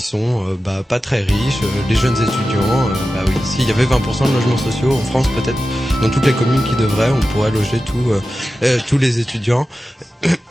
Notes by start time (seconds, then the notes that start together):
1.28 C2 G3 C4 E4 G4 C5, kick, closed hi-hat
1.61 C2 G3 C4 E4 G4, closed hi-hat
1.95 C2 G3 C4 E4 G4 E5, kick, closed hi-hat
2.27 C3 G3 C4 E4 G4, snare, closed hi-hat
2.60 C2 G3 C4 E4 G4, closed hi-hat
2.93 A1 G3 C4 E4 G4 D5, closed hi-hat
3.26 G1 G3 C4 D4 G4 C5, kick, closed hi-hat
3.59 G1 G3 C4 D4 G4, closed hi-hat
3.92 G1 G3 C4 D4 G4, kick, closed hi-hat
4.24 G2 G3 C4 D4 G4, snare, closed hi-hat
4.57 G1 G3 C4 D4 G4, closed hi-hat
4.91 B1 G3 C4 D4 G4, closed hi-hat
5.24 C2 G3 C4 E4 G4 C5, kick, closed hi-hat
5.57 C2 G3 C4 E4 G4, closed hi-hat
5.89 C2 G3 C4 E4 G4 E5, kick, closed hi-hat
6.23 C3 G3 C4 E4 G4, snare, closed hi-hat
6.55 C2 G3 C4 E4 G4, closed hi-hat
6.89 A1 G3 C4 E4 G4 D5, closed hi-hat
7.22 G1 G3 C4 D4 G4 C5, kick, closed hi-hat
7.55 G1 G3 C4 D4 G4, closed hi-hat
7.87 G1 G3 C4 D4 G4, kick, closed hi-hat
8.21 G2 G3 C4 D4 G4, snare
8.54 G1 G3 C4 D4 G4, high tom
8.71 mid tom
8.86 G1 G3 C4 D4 G4, mid tom
9.05 floor tom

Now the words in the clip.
sont bah, pas très riches, les jeunes étudiants. bah oui, s'il y avait 20% de logements sociaux en France, peut-être dans toutes les communes qui devraient, on pourrait loger tout, euh, tous les étudiants.